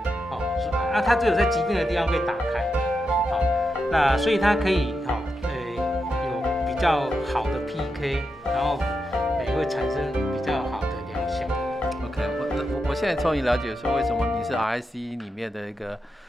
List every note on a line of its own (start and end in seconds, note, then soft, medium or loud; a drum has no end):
0.05 1.36 F2 medium
0.05 0.38 A4 medium
0.05 0.38 C5 loud
0.05 0.39 F5 loud
0.05 bombo low medium
0.39 0.56 A4 medium
0.39 0.70 C5 medium
0.39 0.55 C5 medium
0.39 0.70 F5 medium
0.39 0.54 F5 medium
0.39 bombo low medium
0.55 0.71 C5 soft
0.55 0.72 F5 soft
0.55 bombo low soft
0.72 1.04 A4 medium
0.72 1.05 C5 medium
0.72 1.08 C5 medium
0.72 1.06 F5 medium
0.72 1.09 G5 medium
0.72 bombo low medium
1.06 1.23 A4 medium
1.06 1.74 A#4 medium
1.06 1.23 C5 medium
1.06 1.22 F5 medium
1.06 1.74 F5 medium
1.06 bombo rim soft
1.06 bombo low medium
1.23 1.41 C5 soft
1.23 1.40 F5 medium
1.23 bombo low soft
1.40 2.70 A#2 medium
1.40 1.72 A#4 medium
1.40 1.73 D5 medium
1.40 1.74 F5 medium
1.40 bombo low medium
1.73 1.90 A#4 medium
1.73 2.05 A#4 medium
1.73 1.89 D5 medium
1.73 2.06 D5 medium
1.73 1.88 F5 medium
1.73 bombo low soft
1.90 2.06 D5 soft
1.90 2.06 F5 medium
1.90 bombo low medium
2.06 2.39 F4 medium
2.06 2.39 A#4 medium
2.06 2.39 C5 medium
2.06 2.39 D5 medium
2.06 2.40 F5 medium
2.06 bombo low medium
2.40 2.57 A#4 medium
2.40 2.60 A#4 medium
2.40 2.56 D5 medium
2.40 2.61 D5 medium
2.40 2.55 F5 medium
2.40 bombo rim medium
2.40 bombo low medium
2.57 2.75 C5 medium
2.57 2.73 D5 soft
2.57 2.73 F5 medium
2.57 2.75 F5 medium
2.57 bombo low medium
2.73 4.05 F2 medium
2.73 3.05 A4 medium
2.73 3.06 C5 medium
2.73 3.07 C5 medium
2.73 3.07 F5 loud
2.73 3.06 G5 loud
2.73 bombo low medium
3.07 3.24 A4 medium
3.07 3.23 C5 medium
3.07 3.22 F5 medium
3.07 3.24 F5 medium
3.07 3.24 A5 medium
3.07 bombo low medium
3.24 3.39 C5 soft
3.24 3.72 C5 medium
3.24 3.40 F5 medium
3.24 3.31 G5 medium
3.24 bombo low medium
3.30 3.72 F5 medium
3.40 3.72 A4 medium
3.40 3.73 C5 medium
3.40 3.74 F5 medium
3.40 bombo low medium
3.74 4.07 G4 medium
3.74 3.91 A4 medium
3.74 3.90 C5 medium
3.74 4.07 C5 medium
3.74 3.89 F5 medium
3.74 bombo rim medium
3.90 4.09 C5 soft
3.90 4.07 F5 medium
3.90 bombo low soft
4.08 5.39 D3 medium
4.08 4.39 A4 medium
4.08 5.06 A4 medium
4.08 4.22 C#5 medium
4.08 4.40 D5 medium
4.08 4.41 F5 medium
4.08 bombo low medium
4.22 5.06 D5 medium
4.41 4.58 A4 medium
4.41 4.58 D5 medium
4.41 4.57 F5 medium
4.41 bombo low medium
4.58 4.74 D5 soft
4.58 4.74 F5 medium
4.58 bombo low medium
4.74 5.08 A4 medium
4.74 5.08 D5 medium
4.74 5.09 F5 medium
4.74 bombo low medium
5.09 5.26 A4 medium
5.09 5.26 D5 medium
5.09 5.24 F5 medium
5.09 bombo rim medium
5.09 bombo low medium
5.26 5.42 D5 medium
5.26 5.43 F5 medium
5.26 bombo low soft
5.42 6.08 F3 medium
5.42 5.75 A4 medium
5.42 5.76 C5 medium
5.42 5.76 F5 medium
5.42 bombo low medium
5.76 6.30 C4 soft
5.76 6.31 F4 soft
5.76 5.93 A4 soft
5.76 6.31 A4 soft
5.76 5.92 C5 medium
5.76 6.02 C5 medium
5.76 6.01 F5 medium
5.76 5.91 F5 medium
5.76 bombo low soft
5.93 6.09 C5 soft
5.93 6.10 F5 soft
5.93 bombo low soft
6.02 6.12 F5 medium
6.02 6.10 A5 medium
6.09 6.76 C3 medium
6.09 6.42 A4 medium
6.09 6.42 C5 medium
6.09 6.43 C5 medium
6.09 6.43 F5 medium
6.09 6.43 G5 loud
6.09 bombo low medium
6.42 6.71 C4 soft
6.42 6.71 F4 soft
6.42 6.60 A4 soft
6.42 6.77 C5 medium
6.42 6.59 C5 soft
6.42 6.77 F5 medium
6.42 6.58 F5 soft
6.42 bombo rim medium
6.42 bombo low medium
6.46 6.72 A4 soft
6.60 6.78 C5 soft
6.60 6.76 F5 soft
6.60 bombo low soft
6.76 7.43 D3 medium
6.76 7.12 A4 medium
6.76 7.09 A4 medium
6.76 7.11 D5 medium
6.76 7.10 D5 medium
6.76 7.11 F5 medium
6.76 bombo low medium
7.09 7.64 D4 soft
7.09 7.65 F4 soft
7.09 7.26 G4 medium
7.09 7.28 A4 medium
7.09 7.65 A4 soft
7.09 7.26 C5 medium
7.09 7.28 D5 medium
7.09 7.27 F5 medium
7.09 bombo rim soft
7.09 bombo low soft
7.27 7.43 G4 medium
7.27 7.43 C5 medium
7.27 7.43 D5 soft
7.27 7.44 F5 soft
7.27 bombo low medium
7.43 8.10 A2 medium
7.43 7.91 A4 medium
7.43 7.78 A4 medium
7.43 7.91 D5 medium
7.43 7.78 D5 medium
7.43 7.79 F5 medium
7.43 bombo low medium
7.77 8.05 D4 soft
7.77 8.05 F4 soft
7.77 8.05 A4 medium
7.77 7.95 A4 medium
7.77 7.96 D5 soft
7.77 7.94 F5 medium
7.77 bombo rim medium
7.77 bombo low medium
7.95 8.12 D5 soft
7.95 8.12 F5 soft
7.95 bombo low soft
8.12 8.77 A#2 medium
8.12 8.45 A#4 medium
8.12 8.46 D5 medium
8.12 8.47 F5 medium
8.12 bombo low medium
8.44 8.99 D4 soft
8.44 8.99 F4 soft
8.44 8.99 A#4 soft
8.44 8.63 A#4 medium
8.44 8.77 C5 medium
8.44 8.63 D5 medium
8.44 8.76 F5 medium
8.44 8.62 F5 medium
8.44 bombo rim soft
8.44 bombo low soft
8.63 8.79 D5 soft
8.63 8.80 F5 soft
8.63 bombo low soft
8.78 9.45 F2 medium
8.78 9.12 A#4 medium
8.78 9.10 D5 medium
8.78 9.13 D5 medium
8.78 9.13 F5 medium
8.78 9.10 G5 medium
8.78 bombo low medium
9.11 9.40 D4 soft
9.11 9.40 F4 soft
9.11 9.30 A#4 soft
9.11 9.40 A#4 soft
9.11 9.46 C5 medium
9.11 9.29 D5 medium
9.11 9.47 F5 medium
9.11 9.28 F5 medium
9.11 bombo rim medium
9.11 bombo low medium
9.30 9.47 D5 soft
9.30 9.46 F5 medium
9.30 bombo low soft
9.45 10.12 C3 medium
9.45 9.79 E4 medium
9.45 10.13 G4 medium
9.45 9.80 G4 medium
9.45 9.80 C5 medium
9.45 10.13 D5 medium
9.45 9.79 E5 medium
9.45 9.80 G5 medium
9.45 bombo low medium
9.80 10.34 C4 soft
9.80 9.97 E4 medium
9.80 10.34 E4 soft
9.80 10.34 G4 soft
9.80 9.96 C5 medium
9.80 9.97 E5 medium
9.80 9.96 G5 medium
9.80 bombo rim soft
9.80 bombo low soft
9.97 10.13 E4 soft
9.97 10.13 C5 soft
9.97 10.14 G5 soft
9.97 bombo low soft
10.13 10.79 G2 medium
10.13 10.46 E4 medium
10.13 10.61 G4 medium
10.13 10.48 G4 medium
10.13 10.61 C5 medium
10.13 10.46 C5 medium
10.13 10.46 E5 medium
10.13 10.47 G5 medium
10.13 bombo low medium
10.47 10.74 C4 soft
10.47 10.74 E4 soft
10.47 10.64 E4 medium
10.47 10.74 G4 soft
10.47 10.63 C5 medium
10.47 10.64 E5 medium
10.47 10.62 G5 soft
10.47 bombo rim soft
10.47 bombo low soft
10.63 10.82 E4 soft
10.63 10.80 C5 soft
10.63 10.81 G5 soft
10.63 bombo low soft
10.81 11.47 F2 medium
10.81 11.15 A4 medium
10.81 11.15 C5 medium
10.81 11.15 F5 medium
10.81 bombo low medium
11.15 11.69 C4 soft
11.15 11.69 F4 soft
11.15 11.69 A4 soft
11.15 11.32 A4 medium
11.15 11.47 C5 medium
11.15 11.31 C5 medium
11.15 11.46 F5 medium
11.15 11.30 F5 medium
11.15 bombo rim soft
11.15 bombo low soft
11.31 11.48 C5 soft
11.31 11.49 F5 medium
11.31 bombo low soft
11.48 12.14 C3 medium
11.48 11.82 A4 medium
11.48 11.80 C5 medium
11.48 11.82 C5 medium
11.48 11.83 F5 medium
11.48 11.80 G5 medium
11.48 bombo low medium
11.82 12.10 C4 soft
11.82 12.10 F4 soft
11.82 12.00 A4 medium
11.82 12.10 A4 medium
11.82 11.90 C5 medium
11.82 12.00 C5 medium
11.82 11.90 F5 medium
11.82 11.99 F5 medium
11.82 bombo rim medium
11.82 bombo low medium
11.99 12.17 C5 soft
11.99 12.17 F5 soft
11.99 bombo low medium
12.16 12.82 D3 medium
12.16 12.50 A4 medium
12.16 12.53 A4 medium
12.16 12.52 D5 medium
12.16 12.51 D5 medium
12.16 12.51 F5 medium
12.16 bombo low medium
12.50 13.04 D4 soft
12.50 13.04 F4 soft
12.50 12.68 G4 medium
12.50 13.04 A4 soft
12.50 12.67 A4 medium
12.50 12.67 C5 medium
12.50 12.67 D5 medium
12.50 12.66 F5 medium
12.50 bombo rim soft
12.50 bombo low medium
12.67 12.86 G4 medium
12.67 12.86 C5 medium
12.67 12.84 D5 soft
12.67 12.84 F5 soft
12.67 bombo low medium
12.84 13.49 A2 medium
12.84 13.17 A4 medium
12.84 13.35 A4 medium
12.84 13.35 D5 medium
12.84 13.18 D5 medium
12.84 13.18 F5 medium
12.84 bombo low medium
13.17 13.44 D4 soft
13.17 13.45 F4 soft
13.17 13.35 A4 soft
13.17 13.45 A4 soft
13.17 13.35 D5 medium
13.17 13.34 F5 soft
13.17 bombo rim medium
13.17 bombo low medium
13.35 13.52 D5 soft
13.35 13.52 F5 soft
13.35 bombo low medium
13.51 14.17 A#2 medium
13.51 13.85 A#4 medium
13.51 13.86 D5 medium
13.51 13.86 F5 medium
13.51 bombo low medium
13.85 14.39 D4 soft
13.85 14.40 F4 soft
13.85 14.49 A#4 medium
13.85 14.40 A#4 medium
13.85 14.03 A#4 medium
13.85 14.03 D5 medium
13.85 14.49 F5 medium
13.85 14.03 F5 medium
13.85 bombo rim medium
13.85 bombo low medium
14.02 14.20 D5 soft
14.02 14.20 F5 medium
14.02 bombo low medium
14.19 14.63 F2 medium
14.19 14.53 A#4 medium
14.19 14.54 D5 medium
14.19 14.54 F5 medium
14.19 bombo low medium
14.53 14.63 D4 soft
14.53 14.63 F4 soft
14.53 14.63 A#4 medium
14.53 14.63 A#4 soft
14.53 14.63 D5 medium
14.53 14.63 F5 medium
14.53 14.63 G5 medium
14.53 bombo rim medium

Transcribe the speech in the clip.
哦，啊它只有在疾病的地方被打开，好，那所以它可以好，呃。有比较好的 PK，然后 也会产生比较好的疗效。OK，我那我我现在终于了解说为什么你是 RIC 里面的一个